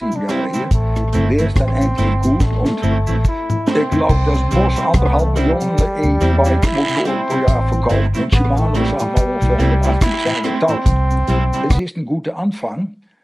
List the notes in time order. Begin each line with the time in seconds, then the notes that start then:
Already playing: E4
0.12 C3 D4, cabasa
0.29 G3 C4 E4, cross-stick, closed hi-hat, cabasa
0.53 C3 G3 C4 E4, closed hi-hat, cabasa
0.71 A1 A3, kick, closed hi-hat, cabasa
0.96 A2 E3, cross-stick, cabasa
1.13 G1 A3 C4 E4, closed hi-hat, cabasa
1.38 A2 E3 A3 C4 E4, closed hi-hat, cabasa
1.56 A1 C4, kick, cross-stick, closed hi-hat, cabasa
1.81 A2 E3, cabasa
1.98 G1 A3 C4 E4, closed hi-hat, cabasa
2.23 A2 E3, closed hi-hat, cabasa
2.40 A1 A3, kick, snare, cabasa
2.65 A2 E3, snare, cabasa
2.82 G1 A3 C4 E4, cabasa
3.07 A1 A2 E3 A3 C4 E4, cabasa
3.25 E4, kick, cabasa
3.50 A2 E3, mid tom, cabasa
3.67 A3 C4 E4, snare, cabasa
3.91 A2 E3 A3 C4 E4, floor tom, cabasa
4.09 C2, kick, crash, cabasa
4.34 C3, cabasa
4.51 B1 G3 C4 E4, closed hi-hat, cabasa
4.76 C3 G3 C4 E4, closed hi-hat, cabasa
4.94 C2 B3, kick, cross-stick, closed hi-hat, cabasa
5.19 C3 A3, cabasa
5.36 G3 C4 E4, closed hi-hat, cabasa
5.61 C3, closed hi-hat, cabasa
5.78 kick, closed hi-hat, cabasa
6.03 D2 C3, cabasa
6.21 E2 G3 C4 E4, closed hi-hat, cabasa
6.45 G3 C4 E4, closed hi-hat, cabasa
6.62 E4, kick, cross-stick, closed hi-hat, cabasa, long guiro
6.89 C3, cabasa
7.05 G3 C4 E4, closed hi-hat, cabasa
7.30 C3 G3 C4 E4, closed hi-hat, cabasa
7.48 A1, kick, closed hi-hat, cabasa
7.72 A2 E3, cabasa
7.89 G1 A3 C4 E4, closed hi-hat, cabasa
8.14 A2 E3 A3 C4 E4, closed hi-hat, cabasa
8.32 A1 B3, kick, cross-stick, closed hi-hat, cabasa
8.57 A2 E3 A3, cabasa
8.74 G3 A3 C4 E4, closed hi-hat, cabasa
8.99 A2 E3, closed hi-hat, cabasa
9.17 kick, closed hi-hat, cabasa
9.42 B1 A2 E3, cabasa
9.59 C2 A3 C4 E4, closed hi-hat, cabasa
9.83 A3 C4 E4, closed hi-hat, cabasa
10.01 E4, kick, cross-stick, closed hi-hat, cabasa, long guiro
10.26 A2 E3, cabasa
10.43 A3 C4 E4, cross-stick, closed hi-hat, cabasa
10.68 A2 E3 A3 C4 E4, closed hi-hat, cabasa
10.86 C2, kick, closed hi-hat, cabasa
11.11 C3, cabasa
11.27 B1 G3 C4 E4, closed hi-hat, cabasa
11.53 C3 G3 C4 E4, closed hi-hat, cabasa
11.70 C2 B3, kick, cross-stick, closed hi-hat, cabasa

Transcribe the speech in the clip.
sieben Jahre her, der ist dann endlich gut und ich glaube, dass Bosch anderthalb Millionen E-Bike-Motoren pro Jahr verkauft und Shimano, sag mal, ungefähr 180, 200.000. Es ist ein guter Anfang,